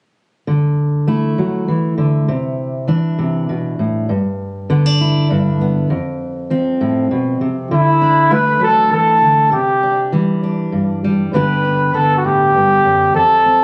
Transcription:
0.47 steel-string acoustic guitar D3
1.07 steel-string acoustic guitar A3 E4
1.38 steel-string acoustic guitar F#3
1.68 steel-string acoustic guitar E3
1.98 steel-string acoustic guitar D3
2.28 steel-string acoustic guitar C3
2.88 steel-string acoustic guitar E3 D4
3.19 steel-string acoustic guitar C3
3.49 steel-string acoustic guitar B2
3.79 steel-string acoustic guitar A2
4.09 steel-string acoustic guitar G2
4.70 steel-string acoustic guitar D3 B3
4.86 steel-string acoustic guitar D4
5.01 steel-string acoustic guitar E4
5.30 steel-string acoustic guitar G2 D4
5.61 steel-string acoustic guitar B3
5.90 steel-string acoustic guitar F2
6.50 steel-string acoustic guitar F3 C4
6.81 steel-string acoustic guitar A2
7.11 steel-string acoustic guitar B2
7.41 steel-string acoustic guitar C3
7.71 steel-string acoustic guitar D3, trumpet E4
8.02 steel-string acoustic guitar D4
8.31 steel-string acoustic guitar A3 D4, trumpet B4
8.60 steel-string acoustic guitar F#3, trumpet A4
8.91 steel-string acoustic guitar E3, trumpet A4
9.22 steel-string acoustic guitar D3
9.52 steel-string acoustic guitar C3, trumpet G4
9.83 steel-string acoustic guitar D4
10.12 steel-string acoustic guitar E3 G3
10.43 steel-string acoustic guitar D4
10.72 steel-string acoustic guitar G2
11.04 steel-string acoustic guitar G3
11.33 steel-string acoustic guitar G2 D3 B3 D4 G4, trumpet B4
11.65 steel-string acoustic guitar D4
11.94 steel-string acoustic guitar D3 B3, trumpet A4
12.17 trumpet F#4
12.24 steel-string acoustic guitar A2, trumpet G4
12.55 steel-string acoustic guitar G2
12.84 steel-string acoustic guitar F#2
13.14 steel-string acoustic guitar F2, trumpet A4
13.46 steel-string acoustic guitar C4

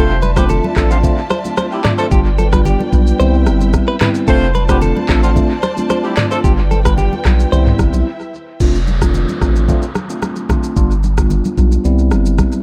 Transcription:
Already playing: sub bass F1, tine electric piano A3 C4 D4 F4, horn section A3 C4 F4 C5, string section F4 D5 E5 A5
0.22 clean electric guitar B4, high conga, shaker
0.36 tine electric piano A3 C4 D4 F4, horn section B3 G4 B4, clean electric guitar C5, kick, cross-stick, high conga, shaker
0.49 clean electric guitar A4, low conga, shaker
0.64 high conga
0.76 sub bass A1, horn section F3 A3 D4 A4, tine electric piano A3 C4 D4 F4, kick, cross-stick, clap, shaker
0.90 horn section D3 F3 C4 F4, shaker
1.03 tine electric piano A3 C4 D4 F4, kick, low conga, shaker
1.30 clean electric guitar C5, cross-stick, high conga, shaker
1.44 tine electric piano A3 C4 D4 F4, high conga, shaker
1.57 clean electric guitar C5, cross-stick, high conga, shaker
1.72 horn section G3 E4 G4
1.84 tine electric piano A3 C4 D4 F4, clean electric guitar D5, cross-stick, clap, mid tom, high conga, low conga, shaker
1.98 horn section F3 A3 D4 A4, clean electric guitar C5, shaker
2.11 sub bass G1, tine electric piano G3 B3 D4 F4, clean electric guitar G4, string section B4 D5 G5, kick, shaker
2.38 clean electric guitar A4, high conga, shaker
2.52 tine electric piano G3 B3 D4 F4, clean electric guitar B4, kick, cross-stick, high conga, shaker
2.65 clean electric guitar G4, low conga, shaker
2.80 high conga
2.92 sub bass B1, tine electric piano G3 B3 D4 F4, kick, shaker
3.07 shaker
3.19 sub bass C2, tine electric piano G3 B3 C4 E4, string section E4 E5, clean electric guitar C5, low conga, shaker
3.46 sub bass G1, cross-stick, high conga, shaker
3.61 high conga, shaker
3.73 kick, cross-stick, high conga, shaker
3.88 clean electric guitar B4
4.00 tine electric piano G3 B3 C4 E4, clean electric guitar B4, cross-stick, clap, mid tom, high conga, low conga, shaker
4.15 shaker
4.28 sub bass F1, tine electric piano A3 C4 D4 F4, horn section A3 C4 F4 C5, string section F4 C5 D5 A5, clean electric guitar A4, kick, shaker
4.55 clean electric guitar B4, high conga, shaker
4.69 tine electric piano A3 C4 D4 F4, horn section B3 G4 B4, clean electric guitar C5, kick, cross-stick, high conga, shaker
4.81 clean electric guitar A4, low conga, shaker
4.97 high conga
5.09 sub bass A1, horn section F3 A3 D4 A4, tine electric piano A3 C4 D4 F4, kick, cross-stick, clap, shaker
5.23 horn section D3 F3 C4 F4, shaker
5.36 tine electric piano A3 C4 D4 F4, kick, low conga, shaker
5.63 clean electric guitar C5, cross-stick, high conga, shaker
5.77 tine electric piano A3 C4 D4 F4, high conga, shaker
5.90 clean electric guitar C5, cross-stick, high conga, shaker
6.04 horn section G3 E4 G4
6.17 tine electric piano A3 C4 D4 F4, clean electric guitar D5, cross-stick, clap, mid tom, high conga, low conga, shaker
6.31 horn section F3 A3 D4 A4, clean electric guitar C5, shaker
6.44 sub bass G1, tine electric piano G3 B3 D4 F4, clean electric guitar G4, string section B4 G5, kick, shaker
6.71 clean electric guitar A4, high conga, shaker
6.85 tine electric piano G3 B3 D4 F4, clean electric guitar B4, kick, cross-stick, high conga, shaker
6.98 clean electric guitar G4, low conga, shaker
7.13 high conga
7.25 sub bass B1, tine electric piano G3 B3 D4 F4, kick, cross-stick, clap, shaker
7.40 shaker
7.52 sub bass C2, tine electric piano G3 B3 C4 E4, string section E4 E5, clean electric guitar C5, low conga, shaker
7.67 mid tom
7.79 sub bass G1, kick, cross-stick, high conga, shaker
7.93 sub bass B1, high conga, shaker
8.60 sub bass F1, tine electric piano A3 C4 D4 F4, kick, crash, downlifter, shaker
8.75 shaker
8.87 high conga, shaker
9.01 tine electric piano A3 C4 D4 F4, kick, cross-stick, high conga, shaker
9.14 low conga, shaker
9.29 high conga, shaker
9.41 sub bass A1, tine electric piano A3 C4 D4 F4, kick, cross-stick, shaker
9.56 shaker
9.68 tine electric piano A3 C4 D4 F4, kick, low conga, shaker
9.82 shaker
9.95 cross-stick, high conga, shaker
10.09 tine electric piano A3 C4 D4 F4, shaker
10.22 cross-stick, high conga, shaker
10.36 shaker
10.49 tine electric piano A3 C4 D4 F4, kick, cross-stick, high conga, low conga, shaker
10.63 shaker
10.76 sub bass G1, tine electric piano G3 B3 D4 F4, kick, shaker
10.91 shaker
11.03 high conga, shaker
11.17 tine electric piano G3 B3 D4 F4, kick, cross-stick, high conga, shaker
11.30 low conga, shaker
11.45 high conga, shaker
11.57 sub bass B1, tine electric piano G3 B3 D4 F4, kick, shaker
11.72 shaker
11.84 sub bass C2, tine electric piano G3 B3 C4 E4, low conga, shaker
11.99 shaker
12.11 sub bass G1, cross-stick, high conga, shaker
12.26 shaker
12.38 kick, cross-stick, high conga, shaker
12.52 shaker

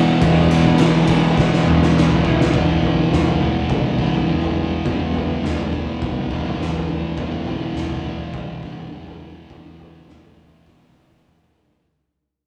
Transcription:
Already playing: fingered electric bass G1, overdriven electric guitar E2 B2 E3, distorted electric guitar E2 B2 E3
0.21 fingered electric bass E1, overdriven electric guitar E2 B2 E3, distorted electric guitar E2 B2 E3, kick, ride
0.50 overdriven electric guitar E2 B2 E3, snare, ride
0.65 kick
0.78 fingered electric bass B1, overdriven electric guitar E2 E3, snare, ride
1.07 overdriven electric guitar E2 B2 E3, kick, ride
1.37 fingered electric bass G1, overdriven electric guitar E2 B2 E3, kick, snare
1.53 snare
1.66 overdriven electric guitar E2 B2 E3, mid tom
1.83 snare
1.96 fingered electric bass B1, overdriven electric guitar E2 B2 E3, snare
2.11 mid tom
2.25 overdriven electric guitar E2 B2 E3, distorted electric guitar E2 B2 E3, kick
2.41 snare
2.53 fingered electric bass E1, distorted electric guitar E2 B2 E3, kick, floor tom
2.83 fingered electric bass B1, floor tom
3.12 fingered electric bass C2, snare, mid tom
3.26 floor tom
3.40 fingered electric bass D2, distorted electric guitar E2 B2 E3
3.69 fingered electric bass C2, kick, floor tom
3.99 distorted electric guitar E2 B2 E3, kick
4.13 floor tom
4.28 fingered electric bass E2, distorted electric guitar E2 B2 E3
4.41 floor tom
4.85 fingered electric bass E2, distorted electric guitar E2 B2 E3, kick, floor tom
5.14 floor tom
5.43 fingered electric bass D2, snare, mid tom
5.58 floor tom
5.72 distorted electric guitar E2 B2 E3, kick
6.02 fingered electric bass C2, kick, floor tom
6.31 distorted electric guitar E2 B2 E3, kick, mid tom
6.45 floor tom, mid tom
6.60 fingered electric bass B1, distorted electric guitar E2 B2 E3, snare, mid tom
6.75 floor tom
6.89 fingered electric bass D2
7.17 fingered electric bass E1, distorted electric guitar E2 B2 E3, kick, floor tom
7.46 fingered electric bass B1, floor tom
7.74 fingered electric bass C2, snare, mid tom
7.90 floor tom
8.04 fingered electric bass D2, distorted electric guitar E2 B2 E3
8.33 fingered electric bass C2, kick, floor tom
8.63 distorted electric guitar E2 B2 E3, kick
8.78 floor tom
8.92 distorted electric guitar E2 B2 E3, fingered electric bass E2
9.07 floor tom
9.49 distorted electric guitar E2 B2 E3, fingered electric bass E2, kick, floor tom
9.79 floor tom
10.08 fingered electric bass D2, snare, mid tom
10.22 floor tom
10.37 distorted electric guitar E2 B2 E3, kick
10.66 fingered electric bass C2, kick, snare
10.83 snare
10.95 distorted electric guitar E2 B2 E3, high tom
11.10 high tom
11.25 fingered electric bass B1, distorted electric guitar E2 B2 E3, mid tom
11.39 mid tom
11.54 fingered electric bass D2, floor tom
11.69 floor tom

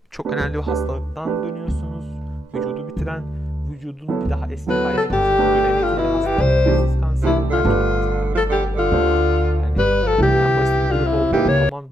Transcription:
0.25 grand piano A3 D4 G4 B4
0.40 upright bass D2
0.66 grand piano A3 D4 G4 B4
1.25 grand piano A3 D4 G4 B4
1.68 upright bass D2
2.53 grand piano A3 D4 G4 B4
2.97 upright bass D2
4.08 grand piano F#3 B3 E4 A4
4.25 upright bass D2
4.67 grand piano F#3 B3 E4 A4, tenor saxophone F#3, alto saxophone B4
4.93 tenor saxophone F#3
4.98 alto saxophone A4
5.10 upright bass G1, tenor saxophone D3, alto saxophone G4
5.39 grand piano A3 D4 G4 B4
5.81 tenor saxophone D3, alto saxophone F4
5.96 tenor saxophone B2, alto saxophone E4
6.23 tenor saxophone E3
6.27 alto saxophone G4
6.38 upright bass C2, tenor saxophone G3, alto saxophone C5
6.66 grand piano E3 A3 D4 G4
7.22 tenor saxophone C3, grand piano E3 A3 D4 G4
7.26 alto saxophone E4
7.50 tenor saxophone D3, alto saxophone F4
7.65 upright bass G1, grand piano A3 D4 G4 B4
8.35 tenor saxophone F3, alto saxophone A4
8.49 tenor saxophone D3, alto saxophone G4
8.77 tenor saxophone D3, alto saxophone F4
8.92 upright bass D2, grand piano A3 D4 G4 C5
9.76 upright bass G1, tenor saxophone G3, alto saxophone B4
10.03 tenor saxophone F3
10.07 alto saxophone A4
10.18 upright bass C2, tenor saxophone E3, grand piano E3 A3 D4 G4
10.23 alto saxophone G4
10.89 tenor saxophone D3, alto saxophone F4
11.04 tenor saxophone C3, alto saxophone E4
11.31 upright bass A#1, tenor saxophone E3, grand piano A#3 D#4 E4 G4, alto saxophone G4
11.45 upright bass C#2, tenor saxophone A#3, alto saxophone C#5

